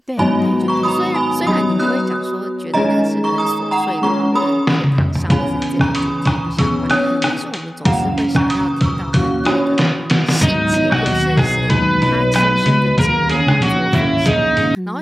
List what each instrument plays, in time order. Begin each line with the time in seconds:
0.17 nylon-string guitar G#2 D#3 F#3 B3, synth bell G#5 B5
0.22 nylon-string guitar D#4
0.68 synth bell A#5 C#6
0.83 synth bell B5 D#6
1.14 synth bell G#5 B5
1.45 nylon-string guitar D#3 F#3 B3 D#4, synth bell B5 D#6
1.78 nylon-string guitar F#3 B3 D#4, synth bell D#6 F#6
2.73 nylon-string guitar D#3 G#3 C#4 G#4, synth bell D#5 A#5
2.78 nylon-string guitar A#4
3.24 synth bell A#5 C#6
3.38 synth bell A#5 D#6
3.71 synth bell F#5 A#5
4.01 nylon-string guitar G#3 C#4 G#4 A#4, synth bell A#5 C#6
4.33 nylon-string guitar C#4 G#4 A#4, synth bell B5 D#6
4.67 snare
4.84 high tom
4.98 mid tom
5.15 floor tom
5.28 nylon-string guitar C#3 E3 B3 C#4, synth bell G#5 B5, kick, closed hi-hat
5.32 nylon-string guitar G#4
5.62 closed hi-hat
5.79 synth bell A#5 C#6, kick, cross-stick
5.95 synth bell B5 D#6, closed hi-hat
6.25 synth bell A#5 C#6, kick, cross-stick, closed hi-hat
6.57 nylon-string guitar E3 B3 C#4 G#4, synth bell C#6 E6, kick, closed hi-hat
6.89 nylon-string guitar B3 C#4 G#4, synth bell D#6 F#6, cross-stick, closed hi-hat
7.22 cross-stick, closed hi-hat
7.54 closed hi-hat
7.84 nylon-string guitar F#2 C#3 E3 A#3 C#4, synth bell F#5 A#5, kick, closed hi-hat
7.88 nylon-string guitar F#4
8.18 closed hi-hat
8.35 synth bell A#5 C#6, kick, cross-stick
8.50 synth bell A#5 D#6, closed hi-hat
8.81 synth bell C#6 E6, kick, closed hi-hat
9.13 nylon-string guitar E3 A#3 C#4 F#4, synth bell C#6 F#6, kick, closed hi-hat
9.45 nylon-string guitar E3 A#3 C#4 F#4, synth bell B5 D#6, cross-stick, closed hi-hat
9.78 snare, closed hi-hat
10.10 snare, closed hi-hat
10.29 snare
10.41 picked electric bass G#1, nylon-string guitar G#2 D#3 F#3 B3 D#4, electric slide guitar D#4, kick, closed hi-hat
10.72 nylon-string guitar F#3 B3 D#4, closed hi-hat
10.92 picked electric bass B1, electric slide guitar F#4, cross-stick
11.04 picked electric bass D#2, nylon-string guitar D#3 F#3 B3 D#4, closed hi-hat
11.37 picked electric bass B1, nylon-string guitar F#3 B3 D#4, electric slide guitar G#4, kick, cross-stick, closed hi-hat
11.69 picked electric bass D#2, nylon-string guitar G#2 D#3 F#3 B3 D#4, electric slide guitar B4, kick, closed hi-hat
12.02 picked electric bass B1, nylon-string guitar F#3 B3 D#4, closed hi-hat
12.33 nylon-string guitar D#3 F#3 B3 D#4, electric slide guitar B4, cross-stick, closed hi-hat
12.65 picked electric bass C#2, nylon-string guitar F#3 B3 D#4, closed hi-hat
12.97 picked electric bass D#2, nylon-string guitar D#3 A#3 C#4 G#4, electric slide guitar A#4, kick, closed hi-hat
13.29 nylon-string guitar A#3 C#4 G#4, electric slide guitar G#4, closed hi-hat
13.47 picked electric bass C#2, cross-stick
13.60 picked electric bass A#1, nylon-string guitar D#3 A#3 C#4 G#4, electric slide guitar F#4, closed hi-hat
13.92 picked electric bass G#1, nylon-string guitar A#3 C#4 G#4, electric slide guitar E4, kick, closed hi-hat
14.24 picked electric bass A#1, nylon-string guitar D#3 A#3 C#4 G#4, electric slide guitar D#4, kick, closed hi-hat
14.56 picked electric bass G#1, nylon-string guitar A#3 C#4 G#4, closed hi-hat